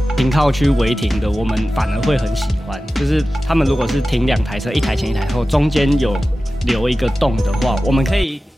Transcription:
Already playing: G1 G3 E4 B4 D5 F#5
0.10 low woodblock
0.18 snare, closed hi-hat
0.33 closed hi-hat, low woodblock
0.41 cabasa
0.64 E5, kick, closed hi-hat
0.80 closed hi-hat
0.87 cabasa
1.02 kick, closed hi-hat
1.10 B1, snare, closed hi-hat
1.26 kick
1.33 G1, cabasa
1.46 E5, closed hi-hat, low woodblock
1.57 snare, closed hi-hat
1.72 E5
1.80 kick, cabasa
2.03 snare, closed hi-hat
2.19 closed hi-hat
2.26 cabasa
2.42 low woodblock
2.50 kick, closed hi-hat
2.73 cabasa
2.88 kick, closed hi-hat
2.96 B1, snare, closed hi-hat
3.19 G1, cabasa
3.35 closed hi-hat, low woodblock
3.42 closed hi-hat
3.65 B4, kick, cabasa
3.81 low woodblock
3.89 snare, closed hi-hat
4.05 closed hi-hat, low woodblock
4.13 cabasa
4.36 kick, closed hi-hat
4.52 closed hi-hat
4.60 cabasa
4.74 G4, kick, closed hi-hat
4.82 B1, snare, closed hi-hat
4.98 kick
5.06 G1, cabasa
5.22 closed hi-hat, low woodblock
5.29 snare, closed hi-hat
5.53 kick, cabasa
5.76 G1, snare, closed hi-hat
5.92 closed hi-hat
6.00 cabasa
6.15 low woodblock
6.22 E1, kick, closed hi-hat
6.46 cabasa
6.61 kick, closed hi-hat
6.69 snare, closed hi-hat
6.92 G1, cabasa
7.08 closed hi-hat, low woodblock
7.16 closed hi-hat
7.38 B4, kick, cabasa
7.54 low woodblock
7.62 snare, closed hi-hat
7.77 closed hi-hat, low woodblock
7.85 cabasa
8.07 E5, kick, closed hi-hat

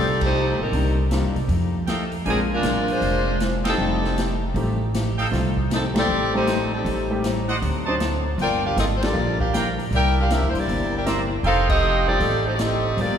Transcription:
Already playing: C2 C4 D#4 G4 A4 D5 F5 G5
0.00 F3 A3 D#4 G4
0.21 A3 D#4 G4 C5, kick, crash
0.37 F3 A3 D#4 G4
0.59 A#1 G3 C4 D#4 A#4
0.72 C2 C3 G3 A#3 C4 D4 D#4, open hi-hat
0.76 A#3 D#4
1.11 C3 G3 A#3 C4 D4 D#4 F4, snare, closed hi-hat
1.23 G2
1.36 C3, open hi-hat
1.48 F2 F3 A3 D#4, open hi-hat
1.53 G4
1.87 F3 A3 D#4 G4 A4 D#5 F5 G5, snare, closed hi-hat
2.12 open hi-hat
2.26 A#1 A#2 F3 G#3 A#3 C4 D4 F4 G#4 A#4 C5 D5 G#5, open hi-hat
2.30 C4
2.54 G#3 D4 F4 A#4
2.63 B1 A#2 G#3 C4 D4, snare, closed hi-hat
2.88 G#3 D4 F4 C5, open hi-hat
3.01 F1 A#2 G#3 C4 D4, open hi-hat
3.40 A#2 G#3 C4 D4, snare, closed hi-hat
3.64 G3 C4 D#4 A4 D#5 F5 G5, snare, ride
3.78 F1 F3 G3 A3 C4 D#4 F4 G4
4.04 snare
4.16 F3 A3 D#4 G4, snare, closed hi-hat
4.54 A1 F3 G3 A3 C4 D#4 G4, open hi-hat
4.94 F3 A3 D#4 G4, snare, closed hi-hat
5.18 A4 D#5 F5 G5, open hi-hat
5.31 C2 F3 G3 A3 C4 D#4 F4 G4, snare, open hi-hat
5.57 kick
5.70 F3 G3 A3 C4 D#4 G4 A4, snare, closed hi-hat
5.94 G3 A3 C4 D#4 G4 A4 D5, snare, ride
5.98 G4
6.08 A1 F3 A3 D#4 G4
6.34 G3 A3 C4 D#4 G4 C5
6.47 F3 A3 D#4 G4, snare, closed hi-hat
6.74 G3 C4 D#4 A4
6.85 A1 A2 G3 C4 D#4, open hi-hat
7.11 G3 A3 C4 D#4 G4
7.24 A2 G3 C4 D#4, snare, closed hi-hat
7.48 C5 D5 D#5 F#5, open hi-hat
7.62 D2 D3 F#3 C4 D#4, open hi-hat
7.86 F#3 C4 D4 D#4 C5 D5 D#5 A5
8.00 D3 F#3 C4 D#4, snare, closed hi-hat
8.38 G1 G2 F3 A#3 D4 F4 A#4 D5 G5, open hi-hat
8.66 D4 G4 A#4 F5
8.76 G#1 G2 F3 A#3 C4 D4 F4 A4 D#5, snare, closed hi-hat
8.96 C5
9.02 G3 A#3 D4 F4 G4 A4 D5, snare, ride
9.14 A#1 G2 F3 A#3 D4
9.40 D4 G4 A#4 F5, kick
9.53 G2 F3 A#3 D4 A#4 D5 F5 G5, snare, closed hi-hat
9.79 open hi-hat
9.91 C2 C3 E3 A#3 D4 E4 A#4 D5 G5, open hi-hat
10.19 D4 G4 A#4 F5
10.30 C3 E3 G3 A#3 C4 D4 E4 G4 A#4 E5, snare, closed hi-hat
10.43 E2
10.48 C5
10.54 G2, open hi-hat
10.59 A#3 E4 G4 D5
10.68 G1 C3 E3 A#3 D4, open hi-hat
10.96 E4 A#4 D5 G5
11.05 C3 E3 G3 A#3 C4 D4 E4 A#4 C5 D5 E5 A#5, snare, closed hi-hat
11.43 F1 F3 A3 D#4 G4 A4 C5 F5 G5, open hi-hat
11.69 C4 G4 A4 D#5, kick, crash
11.82 F3 A3 D#4 G4
12.07 G3 C4 D#4 F4 G4 A4 D5
12.20 A1 F3 A3 D#4 G4, open hi-hat
12.46 A3 D#4 G4 C5
12.55 F3 D5, closed hi-hat
12.59 A3 C4 D#4 G4 A4 D#5, snare
12.97 G1 G2 F3 A#3 D4 F4 G4 D5, open hi-hat

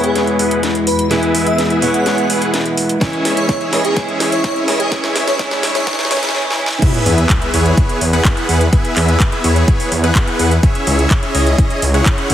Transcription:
Already playing: E2 B2 E3 G#3 B3 E4 G#4 B4 C#5, riser
0.04 G#4, closed hi-hat
0.16 B3 E4 G#4 B4 C#5, snare, closed hi-hat
0.27 closed hi-hat
0.39 B3 E4 G#4 B4 F#5, open hi-hat
0.51 closed hi-hat
0.63 snare, closed hi-hat
0.75 closed hi-hat
0.87 B4, open hi-hat
0.99 closed hi-hat
1.10 E3 G#3 B3 E4 G#4 B4 E5, snare, closed hi-hat
1.23 closed hi-hat
1.35 open hi-hat
1.46 E5, closed hi-hat
1.58 snare, closed hi-hat
1.70 B3 E4 G#4 B4 E5, closed hi-hat
1.81 E3 G#3 B3 E4 G#4 B4 C#5 F#5, open hi-hat
1.94 F#5, closed hi-hat
2.06 B3 E4 G#4 B4 C#5, snare, closed hi-hat
2.18 closed hi-hat
2.30 B3 E4 G#4 B4 F#5, open hi-hat
2.42 closed hi-hat
2.54 snare, closed hi-hat
2.66 closed hi-hat
2.77 open hi-hat
2.89 closed hi-hat
3.00 C#2 G#2 E3 G#3 C#4 E4 G#4 C#5 E5, kick, snare, closed hi-hat
3.13 closed hi-hat
3.25 snare, open hi-hat
3.37 C#5, closed hi-hat
3.49 C#5, kick, snare, closed hi-hat
3.61 C#4 E4 G#4 C#5 E5, closed hi-hat
3.71 E3 G#3 C#4 E4 G#4 B4 C#5 D#5, snare, open hi-hat
3.85 G#4, closed hi-hat
3.95 E3 G#3 C#4 E4 G#4 C#5 E5, kick, snare, closed hi-hat
4.08 closed hi-hat
4.20 snare, open hi-hat
4.32 C#5, closed hi-hat
4.44 C#5, kick, snare, closed hi-hat
4.56 C#4 E4 G#4 C#5 E5, closed hi-hat
4.67 E3 G#3 C#4 E4 G#4 B4 C#5 D#5, snare, open hi-hat
4.80 G#4, closed hi-hat
4.90 F#2 E3 G#3 C#4 E4 G#4 C#5 E5, kick, snare, closed hi-hat
5.04 snare, closed hi-hat
5.16 snare, open hi-hat
5.27 C#5, snare, closed hi-hat
5.38 E3 G#3 C#4 E4 G#4 C#5 E5, kick, snare, closed hi-hat
5.51 snare, closed hi-hat
5.63 snare, open hi-hat
5.75 C#5, snare, closed hi-hat
5.86 E3 G#3 C#4 E4 G#4 C#5 E5, kick, snare, closed hi-hat
5.93 snare
5.99 C#5, snare, closed hi-hat
6.05 snare
6.10 E3 G#3 C#4 E4 G#4 C#5 E5, snare, open hi-hat
6.17 snare
6.23 C#5, snare, closed hi-hat
6.29 snare
6.33 E3 G#3 C#4 E4, snare
6.50 snare
6.57 E3 G#3 C#4 E4
6.66 snare
6.82 B3 E4 G#4 B4 E5, kick, closed hi-hat, crash, sub drop
6.94 closed hi-hat
7.06 E2, open hi-hat
7.18 closed hi-hat
7.30 kick, clap, closed hi-hat
7.42 B3 E4 G#4 B4 E5, closed hi-hat
7.54 E2 B3 E4 G#4 B4 C#5, open hi-hat
7.66 closed hi-hat
7.77 B3 E4 G#4 B4 C#5, kick, closed hi-hat
7.89 closed hi-hat
8.01 E2, open hi-hat
8.13 B3 E4 G#4 B4 F#5, closed hi-hat
8.25 B3 E4 G#4 B4 F#5, kick, clap, closed hi-hat
8.37 B3 E4 G#4 B4 F#5, closed hi-hat
8.49 E2 B3 E4 G#4 B4 F#5, open hi-hat
8.61 closed hi-hat
8.73 B3 E4 G#4 B4 E5, kick, closed hi-hat
8.85 closed hi-hat
8.96 E2, clap, open hi-hat
9.08 closed hi-hat
9.20 kick, clap, closed hi-hat
9.32 B3 E4 G#4 B4 E5, closed hi-hat
9.44 E2 B3 E4 G#4 B4 C#5, open hi-hat
9.56 closed hi-hat
9.68 B3 E4 G#4 B4 C#5, kick, closed hi-hat
9.80 open hi-hat
9.92 E2, open hi-hat
10.04 B3 E4 G#4 B4 F#5, closed hi-hat
10.15 B3 E4 G#4 B4 F#5, kick, clap, closed hi-hat
10.28 B3 E4 G#4 B4 F#5, closed hi-hat
10.39 E2 B3 E4 G#4 B4 F#5, open hi-hat
10.51 closed hi-hat
10.63 C#4 E4 G#4 C#5 E5, kick, closed hi-hat
10.75 closed hi-hat
10.87 C#2, open hi-hat
10.99 closed hi-hat
11.11 kick, clap, closed hi-hat
11.23 C#4 E4 G#4 C#5 E5, closed hi-hat
11.35 C#2 C#4 E4 G#4 C#5 D#5, open hi-hat
11.47 closed hi-hat
11.58 C#4 E4 G#4 C#5 D#5, kick, closed hi-hat
11.70 closed hi-hat
11.82 C#2, open hi-hat
11.94 C#4 E4 G#4 C#5 F#5, closed hi-hat
12.06 C#4 E4 G#4 C#5 F#5, kick, clap, closed hi-hat
12.18 C#4 E4 G#4 C#5 F#5, closed hi-hat
12.30 C#2 C#4 E4 G#4 C#5 F#5, open hi-hat

